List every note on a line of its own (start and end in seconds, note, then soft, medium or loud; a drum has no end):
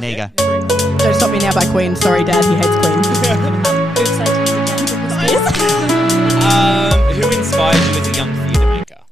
0.38 2.00 F#2 medium
0.38 2.00 C#3 medium
0.38 2.00 A3 medium
0.38 0.54 C#5 medium
0.38 closed hi-hat medium
0.69 0.85 B4 medium
0.69 closed hi-hat soft
0.79 closed hi-hat medium
0.99 1.94 C#5 medium
0.99 closed hi-hat medium
1.20 closed hi-hat medium
1.40 closed hi-hat soft
1.51 closed hi-hat soft
1.61 closed hi-hat medium
2.01 3.63 G#2 medium
2.01 5.25 E3 medium
2.01 3.63 F#3 medium
2.01 2.18 G#4 medium
2.01 closed hi-hat medium
2.33 2.48 G#4 medium
2.33 closed hi-hat medium
2.42 closed hi-hat medium
2.62 3.57 G#4 medium
2.62 closed hi-hat medium
2.83 closed hi-hat medium
3.03 closed hi-hat medium
3.15 closed hi-hat soft
3.24 closed hi-hat medium
3.65 5.26 A2 medium
3.65 5.26 C#4 medium
3.65 3.81 C#5 loud
3.65 closed hi-hat medium
3.96 4.12 B4 medium
3.96 closed hi-hat medium
4.05 closed hi-hat medium
4.26 5.20 C#5 medium
4.26 closed hi-hat medium
4.46 closed hi-hat medium
4.67 closed hi-hat soft
4.78 closed hi-hat soft
4.87 closed hi-hat medium
5.28 6.90 B2 medium
5.28 6.90 F#3 medium
5.28 6.90 D4 medium
5.28 5.44 A4 medium
5.28 closed hi-hat medium
5.59 5.75 G#4 medium
5.59 closed hi-hat soft
5.69 closed hi-hat medium
5.89 6.84 E4 medium
5.89 closed hi-hat soft
6.10 closed hi-hat medium
6.30 closed hi-hat soft
6.41 closed hi-hat soft
6.50 closed hi-hat medium
6.91 8.53 F#2 medium
6.91 8.53 C#3 medium
6.91 8.53 A3 medium
6.91 7.07 C#5 medium
6.91 kick loud
6.91 closed hi-hat medium
7.23 7.38 B4 medium
7.23 closed hi-hat soft
7.32 closed hi-hat medium
7.52 8.47 C#5 medium
7.52 closed hi-hat soft
7.73 snare loud
7.73 closed hi-hat medium
7.93 closed hi-hat soft
8.04 closed hi-hat soft
8.14 closed hi-hat medium
8.54 8.84 G#2 medium
8.54 8.84 E3 medium
8.54 8.84 F#3 medium
8.54 8.71 G#4 medium
8.54 kick loud
8.54 closed hi-hat medium